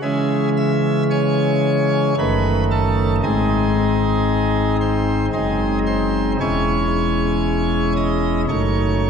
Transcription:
0.02 C#3 E3 G#3 C#4 G#4 E5 G#5
0.57 E5 E6
1.10 C#5 G#5 C#6
2.18 F#1 F#2 D#3 A3 D#4 B4 B5
2.71 A4 A5
3.23 G#1 G#2 G#3 C4 D#4 G#4 D#5 G#5
4.81 C5 C6
5.33 F#1 F#2 G#3 C4 D#4 G#4 D#5 G#5
5.86 C5 C6
6.40 E1 E2 G#3 C#4 E4 C#5 G#5 C#6
7.96 D#5 D#6
8.49 F#1 F#2 A3 D#4 C#5 C#6

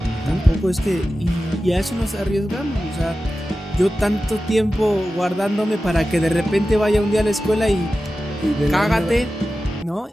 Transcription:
Already playing: F#5
0.04 D2 A2 D3, kick, ride
0.18 snare
0.28 D#2 A#2 D#3, kick, ride
0.53 D2 A2, snare, ride
0.77 D2 A2 D3, kick, ride
1.03 D2 A2, kick, ride
1.27 D#2 A#2 D#3, kick, ride
1.51 D2 A2, snare, ride
1.76 F#1 F#2 C#3 F#3, kick, ride
2.00 D2 A2 D3, kick, ride
2.15 snare
2.25 D2 A2, kick, ride
2.49 D#2 A#2 D#3, snare, ride
2.75 D2 A2 D3 F#5, kick, ride
2.99 D#2 A#2 D#3, kick, ride
3.24 D2 A2 D3 D5, kick, ride
3.48 G1 G2 D3 G3 F#5, snare, ride
3.73 A1 A2 E3 A3, kick, ride
3.97 D2 A2 D3, kick, ride
4.22 D#2 A#2 D#3, kick, ride
4.47 D2 A2, snare, ride
4.72 D2 A2 D3, kick, ride
4.97 F#2 C#3 F#3
5.46 D#2 A#2 D#3
5.95 D2 A2 D3 F#5, kick, crash
6.20 D2, ride
6.36 G5
6.45 D2 A5, snare, ride
6.70 kick, ride
6.84 A#5
6.93 F#1 D2 A2 D3 A5, kick, ride
7.19 kick, ride
7.43 D2, snare, ride
7.67 D2 A2 D3 G5, kick, ride
7.93 D2 A2 D3 D5, kick, ride
8.17 D2, ride
8.31 C5
8.41 D2 D5, snare, ride
8.67 kick, ride
8.78 C5
8.90 D2 A2 D3 D5, kick, ride
9.16 kick, ride
9.40 C2, snare, ride
9.64 F#1 D2 A2 D3, kick, ride

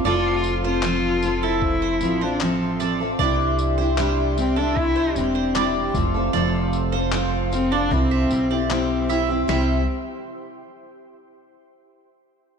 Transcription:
Already playing: A4 C5 F5 C6
0.04 F1 F3 C4 F4 A4 D5
0.44 tambourine
0.64 C4 F4 A4 C5
0.83 F3 C4 F4 A4 C5, clap
1.22 F3 C4 A4 E5, tambourine
1.43 E4 A4
1.62 kick
1.82 C5
2.01 A1 F3 C4 F4 A4, tambourine
2.21 C4 D4 F4 A4 C5
2.41 F3 C4 F4 A4, clap
2.80 F3 C4 F4 A4 D5, tambourine
3.00 C4 F4 A4
3.18 C2 C3 G3 D4 E4 G4 D5, kick
3.59 tambourine
3.78 D4 E4 G4 C5
3.97 C3 G3 D4 E4 G4 C5, clap
4.37 G3 C4 D4 E4 G4, tambourine
4.56 D4 E4 G4 A4
4.60 D4
4.77 E4, kick
4.96 C5
5.16 E1 G3 C4 D4 E4 G4, tambourine
5.35 C5
5.55 C3 G3 D4 E4 G4 D5, clap
5.93 F1 F3 C4 F4 A4 C5 F5, kick, tambourine
6.14 C4 F4 A4
6.33 F1 F3 C4 F4 A4 D5
6.73 tambourine
6.92 C4 F4 A4 C5
7.12 F3 C4 F4 A4 C5, clap
7.52 F3 C4 F4 A4, tambourine
7.71 C4 D4 F4 A4 D5
7.91 C2 C3 G3 C4 E4 G4 E5, kick
8.11 E5
8.30 B1 G3 C4 E4 G4, tambourine
8.50 C4 E4 G4 D5
8.70 G3 C4 E4 G4, clap
9.09 G3 C4 E4 G4 E5, tambourine
9.29 C4 E4 G4
9.48 C2 C3 G3 C4 E4 G4 E5, snare

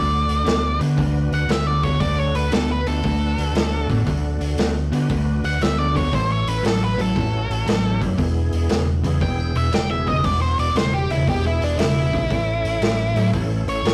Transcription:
Already playing: D2 D3 A3 D4 F#4 A4 D5
0.28 D2, open hi-hat
0.45 D2 D3 B3, snare, open hi-hat
0.79 D3 B3 D4 F#4 B4, open hi-hat
0.97 D2 D3 A3, kick, open hi-hat
1.31 D2 F#5, open hi-hat
1.48 D2 D3 B3 E5, snare, open hi-hat
1.66 D4 F#4 A4 D5
1.83 D3 B3 C#5, kick, open hi-hat
2.00 D2 D3 A3 D4 F#4 A4 D5, kick, open hi-hat
2.19 C#5
2.35 D2 B4, open hi-hat
2.52 D2 D3 B3 A4, snare, open hi-hat
2.72 B4
2.86 D2 D3 B3 D4 F#4 A4 B4, open hi-hat
3.04 D2 D3 A3, kick, open hi-hat
3.38 D2, open hi-hat
3.54 D2 D3 B3, snare, open hi-hat
3.71 D4 F#4 A4
3.90 A2 D3 B3, kick, open hi-hat
4.06 D2 D3 A3 D4 F#4 A4, kick, open hi-hat
4.40 D2, open hi-hat
4.58 D2 D3 B3, snare, open hi-hat
4.92 D3 B3 D4 F#4 B4, open hi-hat
5.09 D2 D3 A3, kick, open hi-hat
5.43 D2 F#5, open hi-hat
5.61 D2 D3 B3 E5, snare, open hi-hat
5.78 D4 F#4 A4 D5
5.95 D3 B3 C#5, kick, open hi-hat
6.12 A1 A2 E3 C#4 E4 A4 C5, kick, open hi-hat
6.32 C#5
6.47 A1 B4, open hi-hat
6.63 A1 A2 F#3 A4, snare, open hi-hat
6.84 B4
6.98 A1 A2 F#3 C#4 E4 F#4 A4, open hi-hat
7.16 A1 A2 E3, kick, open hi-hat
7.50 A1, open hi-hat
7.67 A1 A2 F#3, snare, open hi-hat
7.84 C#4 E4 G4
8.01 F#1 A2 F#3, kick, open hi-hat
8.17 E1 E2 B2 B3 E4 G#4, kick, open hi-hat
8.53 E1, open hi-hat
8.69 E1 E2 C#3, snare, open hi-hat
9.02 E2 C#3 B3 E4 G#4, open hi-hat
9.20 E1 E2 B2 G5, kick, open hi-hat
9.55 E1 E5, open hi-hat
9.72 E1 E2 C#3 G5, snare, open hi-hat
9.88 B3 E4 G#4 E5
10.06 E2 C#3 D#5, kick, open hi-hat
10.23 E1 E2 B2 B3 E4 F#4 D5, kick, open hi-hat
10.41 C5
10.59 E1 D5, open hi-hat
10.75 E1 E2 C#3 C5, snare, open hi-hat
10.94 G4
11.08 E1 E2 C#3 B3 E4 G#4, open hi-hat
11.27 E1 E2 B2 G4, kick, open hi-hat
11.47 E4
11.62 E1 D4, open hi-hat
11.79 E1 E2 C#3 E4, snare, open hi-hat
11.94 B3 E4 G#4
12.13 B1 E2 C#3, kick, open hi-hat
12.28 A1 A2 E3 C#4 E4 A4, kick, open hi-hat
12.64 A1, open hi-hat
12.81 A1 A2 F#3, snare, open hi-hat
13.15 A2 F#3 C#4 E4 A4, open hi-hat
13.33 A1 A2 E3, kick, open hi-hat
13.67 A1 C#5, open hi-hat
13.84 A1 A2 F#3, snare, open hi-hat

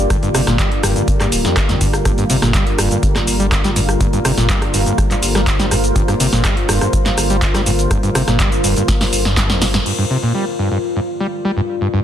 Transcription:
Already playing: D3 G3 A#3 F4 G4 A#4 D5
0.10 G1 G2, kick, cross-stick, closed hi-hat, shaker
0.23 G2, closed hi-hat, shaker
0.35 C3, cross-stick, open hi-hat, shaker
0.47 G1 A#2, cross-stick, snare, closed hi-hat, shaker
0.59 G3, kick, clap, closed hi-hat, shaker
0.72 closed hi-hat
0.83 F1 G2, cross-stick, open hi-hat, shaker
0.96 G2, closed hi-hat, shaker
1.08 kick, closed hi-hat, shaker
1.20 G2, cross-stick, clap, closed hi-hat, shaker
1.32 D1, open hi-hat, shaker
1.45 F2, snare, closed hi-hat, shaker
1.57 kick, cross-stick, clap, closed hi-hat, shaker
1.69 G1 F2, snare, closed hi-hat, shaker
1.81 G2, kick, open hi-hat, shaker
1.93 cross-stick, closed hi-hat, shaker
2.05 G1 G2 F4, kick, cross-stick, closed hi-hat, shaker
2.18 G2, closed hi-hat, shaker
2.30 C3, open hi-hat, shaker
2.42 G1 A#2, cross-stick, snare, closed hi-hat, shaker
2.54 G3, kick, clap, closed hi-hat, shaker
2.67 closed hi-hat
2.79 F1 G2, cross-stick, open hi-hat, shaker
2.91 G2, closed hi-hat, shaker
3.03 kick, closed hi-hat, shaker
3.15 G2, cross-stick, snare, clap, closed hi-hat, shaker
3.27 G1, open hi-hat, shaker
3.40 G3, closed hi-hat, shaker
3.52 kick, cross-stick, clap, closed hi-hat, shaker
3.64 G1 G3, snare, closed hi-hat, shaker
3.76 G2, open hi-hat, shaker
3.89 cross-stick, closed hi-hat, shaker
4.01 G1 G2, kick, closed hi-hat, shaker
4.13 G2, closed hi-hat, shaker
4.24 C3 C5, cross-stick, open hi-hat, shaker
4.37 G1 A#2, snare, closed hi-hat, shaker
4.49 G3, kick, clap, closed hi-hat, shaker
4.62 cross-stick, closed hi-hat
4.74 F1 G2, open hi-hat, shaker
4.86 G2, closed hi-hat, shaker
4.98 kick, cross-stick, closed hi-hat, shaker
5.11 G2, clap, closed hi-hat, shaker
5.23 G1, open hi-hat, shaker
5.35 G3, cross-stick, snare, closed hi-hat, shaker
5.47 kick, clap, closed hi-hat, shaker
5.59 G1 G3, snare, closed hi-hat, shaker
5.71 G2, cross-stick, open hi-hat, shaker
5.84 closed hi-hat, shaker
5.96 G1 G2, kick, closed hi-hat, shaker
6.08 G2, cross-stick, closed hi-hat, shaker
6.20 C3, open hi-hat, shaker
6.33 G1 A#2, snare, closed hi-hat, shaker
6.44 G3, kick, cross-stick, clap, closed hi-hat, shaker
6.57 closed hi-hat
6.69 F1 G2, cross-stick, open hi-hat, shaker
6.81 G2, cross-stick, closed hi-hat, shaker
6.93 kick, closed hi-hat, shaker
7.06 G2, snare, clap, closed hi-hat, shaker
7.18 G1, cross-stick, open hi-hat, shaker
7.30 G3, closed hi-hat, shaker
7.42 kick, clap, closed hi-hat, shaker
7.55 G1 G3, cross-stick, snare, closed hi-hat, shaker
7.66 G2, open hi-hat, shaker
7.79 closed hi-hat, shaker
7.91 G1 G2, kick, cross-stick, closed hi-hat, shaker
8.03 G2, closed hi-hat, shaker
8.15 C3, cross-stick, open hi-hat, shaker
8.28 G1 A#2, cross-stick, snare, closed hi-hat, shaker
8.40 G3, kick, clap, closed hi-hat, shaker
8.52 closed hi-hat, shaker
8.64 F1 G2, open hi-hat, shaker
8.77 G2, closed hi-hat, shaker
8.88 kick, snare, closed hi-hat, shaker
9.01 G2, snare, open hi-hat, shaker
9.13 G1, open hi-hat, shaker
9.25 G2, snare, shaker
9.37 kick, snare, clap, closed hi-hat, shaker
9.50 G1 F2, snare, closed hi-hat, shaker
9.62 D3, snare, open hi-hat, shaker
9.74 G2, snare, closed hi-hat, shaker
9.86 G2 D3 G3 A#3 G4, crash
9.98 G2
10.10 C3
10.19 A#2 D5
10.35 G3
10.59 G2
10.71 G2
10.96 G2
11.20 G3
11.45 G3
11.57 G2
11.81 G2
11.94 G2

